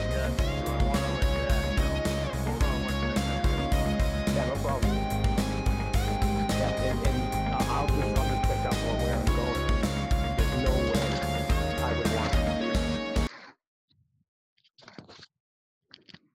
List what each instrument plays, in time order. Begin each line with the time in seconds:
Already playing: picked electric bass G#1, overdriven electric guitar G#2 D#3 G#3, fm electric piano G#3 C4 D#4 G4 B4 C5, lead electric guitar D#5
0.11 picked electric bass C2, muted clean electric guitar stroke, open hi-hat
0.25 clean electric guitar A#3
0.38 picked electric bass C#2, overdriven electric guitar C#3 G#3 C#4, fm electric piano G#3 C#4 D#4 F4 C#5, clean electric guitar C#4, lead electric guitar F5, kick, closed hi-hat
0.66 picked electric bass C#2, muted clean electric guitar stroke, closed hi-hat
0.80 fm electric piano G#3 C#4 D#4 F4 C#5, clean electric guitar A#3, kick
0.94 picked electric bass C#2, clean electric guitar C4, lead electric guitar C#5, snare, closed hi-hat, tambourine
1.08 muted clean electric guitar stroke
1.22 picked electric bass C#2, overdriven electric guitar G#3 C#4, kick, closed hi-hat
1.36 clean electric guitar A#3
1.49 picked electric bass C#2, overdriven electric guitar C#3 G#3 C#4, lead electric guitar C#5, muted clean electric guitar stroke, kick, closed hi-hat
1.64 clean electric guitar G#3
1.77 picked electric bass C#2, fm electric piano G#3 C#4 D#4 F4 C#5, overdriven electric guitar G#3 C#4, clean electric guitar C4, lead electric guitar D#5, kick, closed hi-hat
2.05 picked electric bass C#2, clean electric guitar G#3, snare, closed hi-hat, tambourine
2.33 picked electric bass C2, muted clean electric guitar stroke, open hi-hat
2.47 clean electric guitar A#3
2.60 picked electric bass C#2, overdriven electric guitar C#3 G#3 C#4, fm electric piano G#3 C#4 D#4 F4 C#5, clean electric guitar C#4, lead electric guitar C#5, kick, closed hi-hat
2.88 picked electric bass C#2, muted clean electric guitar stroke, closed hi-hat
3.03 clean electric guitar A#3
3.16 picked electric bass C#2, clean electric guitar C4, lead electric guitar F5, snare, closed hi-hat, tambourine
3.31 muted clean electric guitar stroke
3.44 picked electric bass C#2, fm electric piano G#3 C#4 D#4 F4 C#5, overdriven electric guitar G#3 C#4, lead electric guitar F5, kick, closed hi-hat
3.58 fm electric piano G#3 C#4 D#4 F4 C#5, clean electric guitar A#3
3.71 picked electric bass C#2, overdriven electric guitar C#3 G#3 C#4, lead electric guitar D#5, muted clean electric guitar stroke, kick, closed hi-hat
3.86 clean electric guitar G#3
3.99 picked electric bass C#2, overdriven electric guitar G#3 C#4, clean electric guitar C4, kick, closed hi-hat
4.27 picked electric bass C#2, clean electric guitar G#3, snare, closed hi-hat, tambourine
4.55 picked electric bass G1, muted clean electric guitar stroke, open hi-hat
4.69 clean electric guitar A#3
4.82 picked electric bass G#1, overdriven electric guitar G#2 D#3 G#3, fm electric piano G#3 C4 D#4 G4 C5, clean electric guitar G#3, lead electric guitar G5, kick, closed hi-hat
5.10 picked electric bass G#1, muted clean electric guitar stroke, closed hi-hat
5.24 fm electric piano G3 G#3 C4 D#4 A#4, clean electric guitar A#3, kick
5.38 picked electric bass G#1, clean electric guitar C4, lead electric guitar G#5, snare, closed hi-hat, tambourine
5.52 muted clean electric guitar stroke
5.65 picked electric bass G#1, overdriven electric guitar D#3 G#3, kick, closed hi-hat
5.80 clean electric guitar A#3
5.94 picked electric bass G#1, overdriven electric guitar G#2 D#3 G#3, lead electric guitar G5, muted clean electric guitar stroke, kick, closed hi-hat
6.08 clean electric guitar G#3
6.21 picked electric bass G#1, overdriven electric guitar D#3 G#3, fm electric piano G#3 C4 D#4 G4 C5, clean electric guitar C4, kick, closed hi-hat
6.49 picked electric bass G#1, clean electric guitar G#3, lead electric guitar D#5, snare, closed hi-hat, tambourine
6.77 picked electric bass G1, muted clean electric guitar stroke, open hi-hat
6.91 clean electric guitar A#3
7.04 picked electric bass G#1, overdriven electric guitar G#2 D#3, clean electric guitar G#3, fm electric piano G#3 C4 D#4 G4 C5, lead electric guitar G5, kick, closed hi-hat
7.08 overdriven electric guitar G#3
7.32 picked electric bass G#1, muted clean electric guitar stroke, closed hi-hat
7.46 clean electric guitar A#3
7.60 picked electric bass G#1, clean electric guitar C4, lead electric guitar G#5, snare, closed hi-hat, tambourine
7.74 muted clean electric guitar stroke
7.88 picked electric bass G#1, fm electric piano G#3 C4 D#4 G4 C5, kick, closed hi-hat
8.02 fm electric piano G#3 C4 D#4 G4 C5, clean electric guitar A#3
8.15 picked electric bass G#1, overdriven electric guitar G#2 D#3, lead electric guitar G5, muted clean electric guitar stroke, kick, closed hi-hat
8.19 overdriven electric guitar G#3
8.30 clean electric guitar G#3
8.43 picked electric bass G#1, clean electric guitar C4, kick, closed hi-hat
8.71 picked electric bass G#1, clean electric guitar G#3, lead electric guitar D#5, snare, closed hi-hat, tambourine
8.99 picked electric bass C2, muted clean electric guitar stroke, open hi-hat
9.13 clean electric guitar A#3
9.26 picked electric bass C#2, overdriven electric guitar C#3 G#3, fm electric piano G#3 C#4 D#4 F4 C#5, clean electric guitar C#4, lead electric guitar C#5, kick, closed hi-hat
9.31 overdriven electric guitar C#4
9.55 picked electric bass C#2, muted clean electric guitar stroke, closed hi-hat
9.69 fm electric piano G#3 C#4 D#4 F4 C#5, clean electric guitar A#3, kick
9.83 picked electric bass C#2, clean electric guitar C4, lead electric guitar F5, snare, closed hi-hat, tambourine
9.97 muted clean electric guitar stroke
10.11 picked electric bass C#2, lead electric guitar F5, kick, closed hi-hat
10.24 clean electric guitar A#3
10.38 picked electric bass C#2, overdriven electric guitar C#3 G#3 C#4, lead electric guitar C#5, muted clean electric guitar stroke, kick, closed hi-hat
10.52 clean electric guitar G#3
10.66 picked electric bass C#2, fm electric piano G#3 C#4 D#4 F4 C5, clean electric guitar C4, kick, closed hi-hat
10.74 fm electric piano C#5
10.94 picked electric bass C#2, clean electric guitar G#3, lead electric guitar F5, snare, closed hi-hat, tambourine
11.22 picked electric bass D2, lead electric guitar F5, muted clean electric guitar stroke, open hi-hat
11.35 clean electric guitar A#3
11.49 picked electric bass D#2, overdriven electric guitar D#3 A#3 D#4, fm electric piano A#3 C#4 D#4 G#4 C#5, clean electric guitar D#4, lead electric guitar C#5, kick, closed hi-hat
11.77 picked electric bass D#2, muted clean electric guitar stroke, closed hi-hat
11.91 clean electric guitar A#3
12.05 picked electric bass D#2, clean electric guitar C4, lead electric guitar F5, snare, closed hi-hat, tambourine
12.19 muted clean electric guitar stroke
12.32 picked electric bass D#2, fm electric piano A#3 C#4 D#4 G#4 C#5, overdriven electric guitar A#3 D#4, lead electric guitar D#5, kick, closed hi-hat
12.46 fm electric piano A#3 C#4 D#4 G#4 C#5, clean electric guitar A#3
12.61 lead electric guitar C#5
12.73 picked electric bass D#2, overdriven electric guitar D#3 A#3, fm electric piano A#3 C#4 D#4 G#4 C#5, kick, snare, crash
12.77 overdriven electric guitar D#4
13.15 picked electric bass D#2, overdriven electric guitar D#3 A#3, fm electric piano A#3 C#4 D#4 G#4 C#5, kick, snare, crash
13.19 overdriven electric guitar D#4